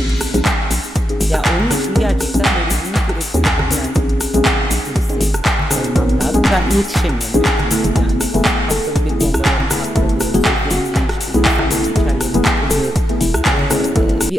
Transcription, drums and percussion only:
0.09 closed hi-hat
0.21 cross-stick, open hi-hat, shaker
0.34 closed hi-hat, high conga, shaker
0.45 kick, clap, closed hi-hat, shaker
0.71 open hi-hat, shaker
0.84 shaker
0.95 kick, closed hi-hat, shaker
1.09 closed hi-hat
1.21 open hi-hat, shaker
1.34 cross-stick, closed hi-hat, shaker
1.45 kick, clap, closed hi-hat, shaker
1.60 low conga
1.71 cross-stick, open hi-hat, low conga, shaker
1.84 closed hi-hat, shaker
1.95 kick, closed hi-hat, shaker
2.09 closed hi-hat
2.20 cross-stick, open hi-hat, shaker
2.34 closed hi-hat, high conga, shaker
2.45 kick, clap, closed hi-hat, shaker
2.70 open hi-hat, shaker
2.85 shaker
2.95 kick, clap, closed hi-hat, shaker
3.09 cross-stick, closed hi-hat
3.21 open hi-hat, shaker
3.34 closed hi-hat, shaker
3.45 kick, clap, closed hi-hat, shaker
3.59 cross-stick, low conga
3.71 open hi-hat, low conga, shaker
3.84 closed hi-hat, shaker
3.95 kick, closed hi-hat, shaker
4.09 closed hi-hat
4.20 cross-stick, open hi-hat, shaker
4.34 closed hi-hat, high conga, shaker
4.45 kick, clap, closed hi-hat, shaker
4.71 open hi-hat, shaker
4.85 shaker
4.95 kick, closed hi-hat, shaker
5.09 closed hi-hat
5.21 open hi-hat, shaker
5.34 cross-stick, closed hi-hat, shaker
5.45 kick, clap, closed hi-hat, shaker
5.59 low conga
5.71 cross-stick, open hi-hat, low conga, shaker
5.84 closed hi-hat, shaker
5.96 kick, closed hi-hat, shaker
6.09 closed hi-hat
6.21 cross-stick, open hi-hat, high conga, shaker
6.34 closed hi-hat, high conga, shaker
6.45 kick, clap, closed hi-hat, shaker
6.71 open hi-hat, shaker
6.84 closed hi-hat, shaker
6.95 kick, clap, closed hi-hat, shaker
7.09 cross-stick, closed hi-hat
7.21 open hi-hat, shaker
7.34 closed hi-hat, shaker
7.45 kick, clap, closed hi-hat, shaker
7.59 cross-stick, closed hi-hat, low conga
7.71 open hi-hat, low conga, shaker
7.84 closed hi-hat, shaker
7.96 kick, closed hi-hat, shaker
8.09 closed hi-hat
8.21 cross-stick, open hi-hat, shaker
8.34 closed hi-hat, high conga, shaker
8.45 kick, clap, closed hi-hat, shaker
8.70 open hi-hat, shaker
8.84 shaker
8.96 kick, closed hi-hat, shaker
9.09 closed hi-hat
9.20 open hi-hat, shaker
9.34 cross-stick, closed hi-hat, shaker
9.45 kick, clap, closed hi-hat, shaker
9.60 low conga
9.71 cross-stick, open hi-hat, low conga, shaker
9.84 closed hi-hat, shaker
9.96 kick, closed hi-hat, shaker
10.09 closed hi-hat
10.20 cross-stick, open hi-hat, shaker
10.34 closed hi-hat, high conga, shaker
10.45 kick, clap, closed hi-hat, shaker
10.71 open hi-hat, shaker
10.85 shaker
10.95 kick, clap, closed hi-hat, shaker
11.09 cross-stick, closed hi-hat
11.21 open hi-hat, shaker
11.34 closed hi-hat, shaker
11.45 kick, clap, closed hi-hat, shaker
11.59 cross-stick, low conga
11.70 open hi-hat, low conga, shaker
11.84 closed hi-hat, shaker
11.96 kick, closed hi-hat, shaker
12.09 closed hi-hat
12.21 cross-stick, open hi-hat, shaker
12.34 closed hi-hat, high conga, shaker
12.45 kick, clap, closed hi-hat, shaker
12.70 open hi-hat, shaker
12.84 shaker
12.96 kick, closed hi-hat, shaker
13.09 closed hi-hat
13.21 open hi-hat, shaker
13.34 cross-stick, closed hi-hat, shaker
13.45 kick, clap, closed hi-hat, shaker
13.59 low conga
13.70 cross-stick, open hi-hat, low conga, shaker
13.84 closed hi-hat, shaker
13.96 kick, closed hi-hat, shaker
14.09 closed hi-hat
14.21 cross-stick, open hi-hat, shaker

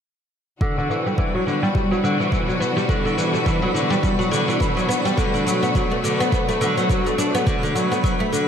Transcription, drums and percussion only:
0.61 kick, shaker
0.79 shaker
0.91 shaker
1.07 shaker
1.18 kick, shaker
1.48 shaker
1.64 shaker
1.75 kick, shaker
1.93 shaker
2.05 shaker
2.21 shaker
2.32 kick, shaker
2.49 shaker
2.62 shaker
2.78 shaker
2.89 kick, shaker
3.07 shaker
3.18 shaker
3.35 shaker
3.46 kick, shaker
3.76 shaker
3.92 shaker
4.03 kick, shaker
4.21 shaker
4.33 shaker
4.49 shaker
4.61 kick, shaker
4.78 shaker
4.91 shaker
5.07 shaker
5.18 kick, shaker
5.35 shaker
5.48 shaker
5.64 shaker
5.75 kick, shaker
6.05 shaker
6.21 shaker
6.32 kick, shaker
6.50 shaker
6.62 shaker
6.78 shaker
6.90 kick, shaker
7.07 shaker
7.19 shaker
7.36 shaker
7.47 kick, shaker
7.64 shaker
7.76 shaker
7.93 shaker
8.04 kick, shaker
8.34 shaker

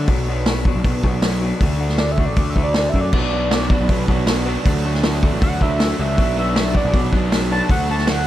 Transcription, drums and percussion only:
0.08 kick, open hi-hat
0.46 snare, open hi-hat
0.65 kick
0.84 kick, open hi-hat
1.03 kick
1.22 snare, open hi-hat
1.61 kick, open hi-hat
1.89 snare
1.98 snare, open hi-hat
2.18 kick
2.36 kick, open hi-hat
2.56 kick
2.74 snare, open hi-hat
2.94 kick
3.13 kick, crash
3.51 snare, open hi-hat
3.70 kick
3.89 kick, open hi-hat
4.08 kick
4.27 snare, open hi-hat
4.65 kick, open hi-hat
4.94 snare
5.03 snare, open hi-hat
5.23 kick
5.42 kick, open hi-hat
5.61 kick
5.80 snare, open hi-hat
6.18 kick, open hi-hat
6.56 snare, open hi-hat
6.75 kick
6.94 kick, open hi-hat
7.13 kick
7.32 snare, open hi-hat
7.69 kick, open hi-hat
7.98 snare
8.07 snare, open hi-hat

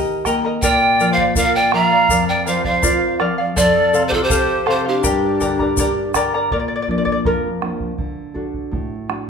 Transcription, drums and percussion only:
0.25 bombo rim, bombo low, shaker
0.62 bombo low, shaker
1.00 shaker
1.17 bombo low
1.35 bombo low, shaker
1.72 bombo rim
2.09 bombo low, shaker
2.47 shaker
2.64 bombo low
2.83 bombo low, shaker
3.20 bombo rim
3.57 bombo low, shaker
3.94 shaker
4.12 bombo low
4.30 bombo low, shaker
4.67 bombo rim
5.04 bombo low, shaker
5.41 bombo low, shaker
5.59 bombo low
5.77 bombo low, shaker
6.14 bombo rim, bombo low, shaker
6.51 bombo low
6.88 bombo low
7.07 bombo low
7.25 bombo low
7.62 bombo rim
7.80 bombo low
7.98 bombo low
8.36 bombo low
8.54 bombo low
8.73 bombo low
9.10 bombo rim

